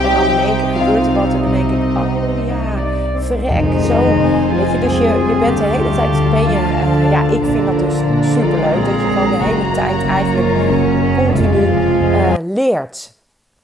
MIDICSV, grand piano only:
0, 0, Header, 1, 2, 480
1, 0, Start_track
1, 0, Tempo, 672646
1, 1040, Time_signature, 3, 2, 24, 8
1, 3447, Tempo, 651466
1, 8998, End_track
2, 0, Start_track
2, 0, Title_t, "Grand piano"
2, 0, Program_c, 0, 0
2, 0, Control_c, 0, 64, 127
2, 0, Note_on_c, 0, 36, 64
2, 85, Note_on_c, 0, 60, 49
2, 88, Note_on_c, 0, 63, 48
2, 93, Note_on_c, 0, 75, 49
2, 529, Note_off_c, 0, 60, 0
2, 531, Note_off_c, 0, 63, 0
2, 533, Note_off_c, 0, 75, 0
2, 560, Note_on_c, 0, 60, 41
2, 562, Note_on_c, 0, 63, 44
2, 566, Note_on_c, 0, 75, 50
2, 1013, Note_off_c, 0, 60, 0
2, 1014, Note_off_c, 0, 63, 0
2, 1016, Note_off_c, 0, 75, 0
2, 1044, Note_off_c, 0, 36, 0
2, 1044, Note_on_c, 0, 36, 48
2, 1052, Control_c, 0, 64, 0
2, 1192, Control_c, 0, 64, 127
2, 1512, Note_off_c, 0, 36, 0
2, 1528, Note_on_c, 0, 60, 37
2, 1528, Note_on_c, 0, 63, 35
2, 1533, Note_on_c, 0, 75, 43
2, 1983, Note_off_c, 0, 60, 0
2, 1983, Note_off_c, 0, 63, 0
2, 1985, Note_off_c, 0, 75, 0
2, 2009, Note_on_c, 0, 60, 36
2, 2014, Note_on_c, 0, 63, 38
2, 2016, Note_on_c, 0, 75, 45
2, 2468, Note_off_c, 0, 60, 0
2, 2470, Note_off_c, 0, 63, 0
2, 2471, Note_off_c, 0, 75, 0
2, 2500, Note_on_c, 0, 41, 51
2, 2502, Note_on_c, 0, 29, 50
2, 2510, Control_c, 0, 64, 0
2, 2618, Control_c, 0, 64, 127
2, 2731, Note_off_c, 0, 41, 0
2, 2732, Note_off_c, 0, 29, 0
2, 2735, Note_on_c, 0, 60, 43
2, 2737, Note_on_c, 0, 65, 47
2, 2743, Note_on_c, 0, 68, 47
2, 2951, Note_off_c, 0, 60, 0
2, 2952, Note_off_c, 0, 65, 0
2, 2955, Note_off_c, 0, 68, 0
2, 2974, Note_on_c, 0, 29, 50
2, 2977, Note_on_c, 0, 41, 47
2, 3205, Note_off_c, 0, 29, 0
2, 3206, Note_off_c, 0, 41, 0
2, 3214, Note_on_c, 0, 60, 44
2, 3219, Note_on_c, 0, 65, 47
2, 3221, Note_on_c, 0, 68, 47
2, 3424, Note_off_c, 0, 60, 0
2, 3427, Note_off_c, 0, 65, 0
2, 3428, Note_off_c, 0, 68, 0
2, 3447, Note_on_c, 0, 29, 50
2, 3447, Note_on_c, 0, 41, 48
2, 3681, Note_off_c, 0, 29, 0
2, 3681, Note_off_c, 0, 41, 0
2, 3689, Note_on_c, 0, 60, 45
2, 3692, Note_on_c, 0, 65, 43
2, 3695, Note_on_c, 0, 68, 47
2, 3907, Note_off_c, 0, 60, 0
2, 3908, Note_off_c, 0, 65, 0
2, 3910, Note_off_c, 0, 68, 0
2, 3926, Note_on_c, 0, 38, 51
2, 3927, Note_on_c, 0, 50, 51
2, 3944, Control_c, 0, 64, 0
2, 4062, Control_c, 0, 64, 127
2, 4152, Note_off_c, 0, 50, 0
2, 4163, Note_on_c, 0, 50, 43
2, 4164, Note_off_c, 0, 38, 0
2, 4167, Note_on_c, 0, 65, 42
2, 4171, Note_on_c, 0, 69, 48
2, 4384, Note_off_c, 0, 50, 0
2, 4386, Note_off_c, 0, 65, 0
2, 4388, Note_off_c, 0, 69, 0
2, 4406, Note_on_c, 0, 38, 45
2, 4406, Note_on_c, 0, 50, 45
2, 4642, Note_off_c, 0, 38, 0
2, 4642, Note_off_c, 0, 50, 0
2, 4642, Note_on_c, 0, 62, 44
2, 4646, Note_on_c, 0, 65, 43
2, 4649, Note_on_c, 0, 69, 47
2, 4863, Note_off_c, 0, 62, 0
2, 4865, Note_off_c, 0, 65, 0
2, 4867, Note_off_c, 0, 69, 0
2, 4888, Note_on_c, 0, 38, 52
2, 4889, Note_on_c, 0, 50, 53
2, 5124, Note_off_c, 0, 38, 0
2, 5124, Note_off_c, 0, 50, 0
2, 5129, Note_on_c, 0, 62, 45
2, 5135, Note_on_c, 0, 65, 42
2, 5136, Note_on_c, 0, 69, 47
2, 5347, Note_off_c, 0, 62, 0
2, 5350, Note_off_c, 0, 65, 0
2, 5351, Note_off_c, 0, 69, 0
2, 5366, Note_on_c, 0, 34, 51
2, 5368, Note_on_c, 0, 46, 52
2, 5388, Control_c, 0, 64, 0
2, 5520, Control_c, 0, 64, 127
2, 5602, Note_off_c, 0, 34, 0
2, 5603, Note_off_c, 0, 46, 0
2, 5604, Note_on_c, 0, 65, 44
2, 5605, Note_on_c, 0, 62, 44
2, 5609, Note_on_c, 0, 70, 50
2, 5823, Note_off_c, 0, 65, 0
2, 5824, Note_off_c, 0, 62, 0
2, 5826, Note_off_c, 0, 70, 0
2, 5850, Note_on_c, 0, 46, 52
2, 5851, Note_on_c, 0, 34, 51
2, 6084, Note_off_c, 0, 46, 0
2, 6085, Note_off_c, 0, 34, 0
2, 6088, Note_on_c, 0, 62, 43
2, 6090, Note_on_c, 0, 65, 47
2, 6094, Note_on_c, 0, 70, 48
2, 6307, Note_off_c, 0, 62, 0
2, 6309, Note_off_c, 0, 65, 0
2, 6311, Note_off_c, 0, 70, 0
2, 6331, Note_on_c, 0, 34, 49
2, 6333, Note_on_c, 0, 46, 53
2, 6567, Note_off_c, 0, 34, 0
2, 6568, Note_off_c, 0, 46, 0
2, 6570, Note_on_c, 0, 62, 45
2, 6571, Note_on_c, 0, 65, 44
2, 6573, Note_on_c, 0, 70, 48
2, 6789, Note_off_c, 0, 62, 0
2, 6790, Note_off_c, 0, 65, 0
2, 6791, Note_off_c, 0, 70, 0
2, 6806, Note_on_c, 0, 30, 52
2, 6806, Note_on_c, 0, 42, 53
2, 6830, Control_c, 0, 64, 0
2, 6951, Control_c, 0, 64, 127
2, 7044, Note_off_c, 0, 30, 0
2, 7044, Note_off_c, 0, 42, 0
2, 7050, Note_on_c, 0, 61, 46
2, 7056, Note_on_c, 0, 66, 46
2, 7058, Note_on_c, 0, 70, 49
2, 7267, Note_off_c, 0, 61, 0
2, 7270, Note_off_c, 0, 66, 0
2, 7271, Note_off_c, 0, 70, 0
2, 7286, Note_on_c, 0, 30, 53
2, 7286, Note_on_c, 0, 42, 49
2, 7519, Note_off_c, 0, 30, 0
2, 7519, Note_off_c, 0, 42, 0
2, 7529, Note_on_c, 0, 61, 45
2, 7535, Note_on_c, 0, 70, 48
2, 7743, Note_off_c, 0, 61, 0
2, 7746, Note_off_c, 0, 70, 0
2, 7764, Note_on_c, 0, 42, 53
2, 7766, Note_on_c, 0, 30, 57
2, 7995, Note_off_c, 0, 42, 0
2, 7996, Note_off_c, 0, 30, 0
2, 8004, Note_on_c, 0, 61, 47
2, 8007, Note_on_c, 0, 66, 43
2, 8011, Note_on_c, 0, 70, 53
2, 8219, Note_off_c, 0, 61, 0
2, 8220, Note_off_c, 0, 66, 0
2, 8223, Note_off_c, 0, 70, 0
2, 8240, Note_on_c, 0, 41, 60
2, 8242, Note_on_c, 0, 29, 54
2, 8257, Control_c, 0, 64, 0
2, 8358, Control_c, 0, 64, 127
2, 8475, Note_off_c, 0, 41, 0
2, 8476, Note_off_c, 0, 29, 0
2, 8490, Note_on_c, 0, 65, 49
2, 8494, Note_on_c, 0, 68, 47
2, 8495, Note_on_c, 0, 72, 52
2, 8705, Note_off_c, 0, 65, 0
2, 8707, Note_off_c, 0, 68, 0
2, 8708, Note_off_c, 0, 72, 0
2, 8728, Note_on_c, 0, 29, 57
2, 8728, Note_on_c, 0, 41, 54
2, 8959, Note_off_c, 0, 29, 0
2, 8960, Note_off_c, 0, 41, 0
2, 8963, Note_on_c, 0, 65, 49
2, 8967, Note_on_c, 0, 68, 51
2, 8972, Note_on_c, 0, 72, 50
2, 8998, Note_off_c, 0, 65, 0
2, 8998, Note_off_c, 0, 68, 0
2, 8998, Note_off_c, 0, 72, 0
2, 8998, End_track
0, 0, End_of_file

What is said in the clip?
En dan in één keer gebeurt er wat. En dan denk ik, oh ja, verrek. Zo, weet je. Dus je, je bent de hele tijd, ben je, uh, ja, ik vind dat dus superleuk. Dat je gewoon de hele tijd eigenlijk continu uh, leert.